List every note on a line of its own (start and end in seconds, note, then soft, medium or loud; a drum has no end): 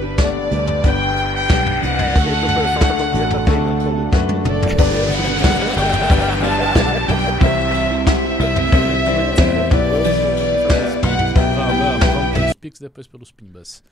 0.00 0.47 G1 loud
0.00 0.47 G2 medium
0.00 0.24 B3 medium
0.00 0.18 D4 medium
0.00 0.50 D4 soft
0.00 0.19 G4 medium
0.00 0.51 G4 medium
0.00 0.15 B4 medium
0.00 0.85 B4 medium
0.00 0.51 B4 medium
0.00 noise sweep medium
0.18 0.24 A3 medium
0.18 0.71 D4 medium
0.18 0.71 G4 medium
0.18 0.72 D5 medium
0.18 0.85 D5 medium
0.18 kick loud
0.18 snare loud
0.18 closed hi-hat medium
0.24 0.74 B3 medium
0.50 0.82 D2 medium
0.50 0.82 G3 medium
0.50 0.83 D4 medium
0.50 0.83 G4 medium
0.50 0.84 B4 medium
0.50 closed hi-hat medium
0.67 floor tom medium
0.84 1.46 G1 medium
0.84 1.48 G3 medium
0.84 1.37 B3 medium
0.84 1.37 D4 medium
0.84 1.50 D4 medium
0.84 1.49 G4 medium
0.84 1.37 G4 medium
0.84 1.50 B4 medium
0.84 1.37 B4 medium
0.84 1.34 G5 loud
0.84 kick loud
0.84 closed hi-hat medium
1.17 closed hi-hat medium
1.36 1.81 G5 loud
1.49 1.80 B1 medium
1.49 1.80 G3 medium
1.49 2.03 B3 medium
1.49 1.81 D4 medium
1.49 2.03 D4 medium
1.49 1.82 G4 medium
1.49 2.03 G4 medium
1.49 2.03 B4 medium
1.49 1.83 B4 medium
1.49 kick loud
1.49 snare loud
1.49 closed hi-hat medium
1.66 floor tom medium
1.82 2.14 C2 medium
1.82 2.14 G3 medium
1.82 2.14 D4 medium
1.82 2.16 G4 medium
1.82 2.16 B4 medium
1.82 4.10 F#5 loud
1.82 closed hi-hat medium
1.99 floor tom medium
2.15 3.10 D2 loud
2.15 3.11 D3 medium
2.15 2.64 A3 medium
2.15 2.69 A3 medium
2.15 2.65 D4 medium
2.15 2.69 D4 medium
2.15 2.64 F#4 medium
2.15 2.69 F#4 medium
2.15 2.69 A4 medium
2.15 2.63 A4 medium
2.15 kick loud
2.15 closed hi-hat medium
2.48 closed hi-hat medium
2.48 floor tom medium
2.64 3.13 D4 soft
2.64 3.13 F#4 soft
2.64 3.14 A4 medium
2.81 3.34 A3 medium
2.81 3.34 D4 medium
2.81 3.35 F#4 medium
2.81 3.35 A4 medium
2.81 kick loud
2.81 snare loud
2.81 closed hi-hat medium
2.98 snare soft
2.98 closed hi-hat soft
3.13 3.45 A1 medium
3.13 3.45 A3 medium
3.13 3.46 D4 medium
3.13 3.46 F#4 medium
3.13 3.47 A4 medium
3.13 closed hi-hat medium
3.31 floor tom medium
3.46 4.09 D2 loud
3.46 6.96 D3 medium
3.46 4.00 A3 medium
3.46 4.10 A3 medium
3.46 4.00 D4 medium
3.46 4.12 D4 medium
3.46 4.00 F#4 medium
3.46 4.12 F#4 medium
3.46 4.00 A4 medium
3.46 4.13 A4 medium
3.46 kick loud
3.46 closed hi-hat medium
3.80 closed hi-hat medium
4.11 4.43 F#2 medium
4.11 4.43 A3 medium
4.11 4.66 A3 medium
4.11 4.44 D4 medium
4.11 4.66 D4 medium
4.11 4.45 F#4 medium
4.11 4.66 F#4 medium
4.11 4.46 A4 medium
4.11 4.66 B4 medium
4.11 kick loud
4.11 snare medium
4.29 high tom medium
4.44 4.76 F#1 medium
4.44 4.77 A3 medium
4.44 4.77 D4 medium
4.44 4.78 F#4 medium
4.44 4.79 A4 medium
4.44 4.77 D5 medium
4.44 mid tom medium
4.62 floor tom medium
4.78 5.73 G1 loud
4.78 5.74 G2 medium
4.78 5.27 G3 medium
4.78 5.32 B3 medium
4.78 5.28 D4 loud
4.78 5.32 D4 medium
4.78 5.26 G4 loud
4.78 5.32 G4 medium
4.78 5.25 B4 loud
4.78 5.32 B4 medium
4.78 5.09 D5 medium
4.78 5.32 D5 loud
4.78 kick loud
4.78 crash medium
4.78 downlifter medium
5.11 5.78 F#5 medium
5.11 ride medium
5.26 5.94 D4 soft
5.26 5.93 G4 medium
5.26 5.91 B4 medium
5.43 5.97 B3 medium
5.43 5.97 D4 medium
5.43 5.97 G4 medium
5.43 5.97 B4 medium
5.43 5.97 D5 medium
5.43 kick loud
5.43 snare loud
5.43 ride medium
5.61 snare soft
5.76 6.07 G1 medium
5.76 6.39 G5 medium
5.76 ride medium
5.92 6.41 D4 soft
5.92 6.42 G4 medium
5.92 6.42 B4 medium
5.92 floor tom medium
6.09 6.72 G1 loud
6.09 6.36 B3 medium
6.09 6.36 D4 medium
6.09 6.36 G4 medium
6.09 6.37 B4 medium
6.09 6.37 D5 medium
6.09 kick loud
6.09 ride medium
6.42 6.73 G3 medium
6.42 6.69 B3 medium
6.42 6.69 D4 medium
6.42 6.75 D4 medium
6.42 6.69 G4 medium
6.42 6.75 G4 medium
6.42 6.70 B4 medium
6.42 6.76 B4 medium
6.42 6.69 D5 medium
6.42 7.09 A5 loud
6.42 ride medium
6.75 7.06 B1 medium
6.75 7.07 G3 medium
6.75 7.28 B3 medium
6.75 7.28 D4 medium
6.75 7.07 D4 medium
6.75 7.29 G4 medium
6.75 7.08 G4 medium
6.75 7.29 B4 medium
6.75 7.09 B4 medium
6.75 7.29 D5 medium
6.75 kick loud
6.75 snare loud
6.75 ride medium
7.08 7.39 B1 medium
7.08 7.39 G3 medium
7.08 7.41 D4 medium
7.08 7.41 G4 medium
7.08 7.41 B4 medium
7.08 7.42 G5 loud
7.08 floor tom medium
7.08 ride medium
7.40 8.36 C2 medium
7.40 7.90 C3 medium
7.40 8.36 C3 medium
7.40 7.90 E3 medium
7.40 7.90 G3 medium
7.40 7.94 C4 loud
7.40 7.90 C4 loud
7.40 7.94 E4 medium
7.40 7.89 E4 loud
7.40 7.95 G4 medium
7.40 7.89 C5 loud
7.40 7.95 C5 medium
7.40 8.03 E5 loud
7.40 7.95 E5 loud
7.40 kick loud
7.40 ride medium
7.74 ride medium
7.90 8.57 G3 medium
7.90 8.56 C4 medium
7.90 8.55 E4 medium
7.90 8.54 C5 medium
8.06 8.60 C4 medium
8.06 8.60 E4 medium
8.06 8.60 G4 medium
8.06 8.60 C5 medium
8.06 9.68 E5 loud
8.06 8.60 F#5 medium
8.06 kick loud
8.06 snare loud
8.06 ride medium
8.40 8.70 C2 loud
8.40 ride medium
8.55 9.04 G3 soft
8.55 9.05 C4 soft
8.55 9.05 E4 medium
8.55 9.05 C5 medium
8.55 floor tom medium
8.72 9.34 C2 loud
8.72 8.99 C4 medium
8.72 8.99 E4 medium
8.72 9.00 G4 medium
8.72 9.00 C5 medium
8.72 9.00 E5 medium
8.72 kick loud
8.72 ride medium
9.05 9.36 G3 medium
9.05 9.32 C4 medium
9.05 9.37 C4 medium
9.05 9.33 E4 medium
9.05 9.38 E4 medium
9.05 9.33 G4 medium
9.05 9.33 C5 medium
9.05 9.39 C5 medium
9.05 9.33 D5 medium
9.05 ride medium
9.37 9.69 E2 medium
9.37 9.71 G3 medium
9.37 9.71 C4 medium
9.37 9.72 C4 medium
9.37 9.70 E4 medium
9.37 9.71 E4 medium
9.37 9.71 G4 medium
9.37 9.72 C5 medium
9.37 9.72 E5 medium
9.37 kick loud
9.37 snare loud
9.37 ride medium
9.71 10.99 B1 medium
9.71 10.67 B2 medium
9.71 10.04 B3 medium
9.71 10.51 B3 medium
9.71 10.51 E4 medium
9.71 10.04 E4 medium
9.71 10.51 G4 medium
9.71 10.04 G4 medium
9.71 10.52 B4 medium
9.71 10.05 B4 medium
9.71 10.37 D5 loud
9.71 10.52 E5 medium
9.71 kick loud
9.71 floor tom medium
9.71 ride medium
10.04 10.54 B2 medium
10.04 10.54 E3 loud
10.04 10.54 B3 loud
10.04 10.53 E4 loud
10.04 10.53 G4 loud
10.04 10.52 B4 loud
10.04 ride medium
10.37 10.99 D5 loud
10.37 ride medium
10.53 11.20 B3 medium
10.53 11.20 E4 medium
10.53 11.19 G4 medium
10.53 11.18 B4 medium
10.69 11.23 B3 medium
10.69 11.24 E4 medium
10.69 11.24 G4 medium
10.69 11.24 B4 medium
10.69 11.24 E5 medium
10.69 kick loud
10.69 snare loud
10.69 ride medium
11.03 11.34 B1 loud
11.03 11.36 F#5 medium
11.03 floor tom medium
11.03 ride medium
11.19 11.67 B3 medium
11.19 11.68 E4 medium
11.19 11.69 G4 medium
11.19 11.69 B4 medium
11.19 floor tom medium
11.35 11.98 B1 loud
11.35 11.62 B3 medium
11.35 11.62 E4 medium
11.35 11.63 G4 medium
11.35 11.63 B4 medium
11.35 11.63 E5 medium
11.35 12.31 G5 loud
11.35 kick loud
11.35 ride medium
11.68 11.95 B3 medium
11.68 12.00 B3 medium
11.68 11.95 E4 medium
11.68 12.01 E4 medium
11.68 11.95 G4 medium
11.68 12.01 G4 medium
11.68 11.96 B4 medium
11.68 12.02 B4 medium
11.68 11.96 G5 medium
11.68 ride medium
12.01 12.32 B1 medium
12.01 12.32 B3 medium
12.01 12.52 B3 medium
12.01 12.52 E4 medium
12.01 12.33 E4 medium
12.01 12.52 G4 medium
12.01 12.34 G4 medium
12.01 12.52 B4 medium
12.01 12.35 B4 medium
12.01 12.52 E5 medium
12.01 kick loud
12.01 snare loud
12.01 ride medium
12.33 12.52 B1 medium
12.33 12.52 B3 medium
12.33 12.52 E4 medium
12.33 12.52 G4 medium
12.33 12.52 B4 medium
12.33 12.52 E5 medium
12.33 floor tom medium
12.33 ride medium